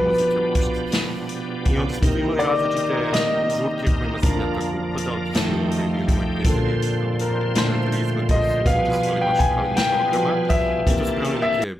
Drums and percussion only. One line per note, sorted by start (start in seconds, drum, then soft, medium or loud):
0.18 closed hi-hat soft
0.55 kick medium
0.55 closed hi-hat soft
0.92 snare medium
0.92 closed hi-hat medium
1.29 closed hi-hat soft
1.65 kick medium
1.65 closed hi-hat soft
2.02 kick loud
2.02 closed hi-hat medium
2.40 closed hi-hat soft
2.76 closed hi-hat medium
3.13 snare loud
3.13 closed hi-hat medium
3.50 closed hi-hat soft
3.86 kick medium
3.86 closed hi-hat soft
4.23 kick loud
4.23 closed hi-hat medium
4.60 closed hi-hat soft
4.98 closed hi-hat medium
5.34 snare loud
5.34 closed hi-hat medium
5.71 closed hi-hat soft
6.08 kick medium
6.08 closed hi-hat soft
6.44 kick loud
6.44 closed hi-hat medium
6.82 closed hi-hat medium
7.19 closed hi-hat soft
7.55 snare loud
7.55 closed hi-hat medium
7.92 closed hi-hat soft
8.29 kick medium
8.29 closed hi-hat soft
8.66 kick loud
8.66 closed hi-hat medium
9.03 closed hi-hat soft
9.40 kick medium
9.40 closed hi-hat medium
9.77 snare loud
9.77 closed hi-hat medium
10.13 closed hi-hat soft
10.50 kick medium
10.50 closed hi-hat soft
10.87 kick loud
10.87 closed hi-hat medium
11.24 closed hi-hat soft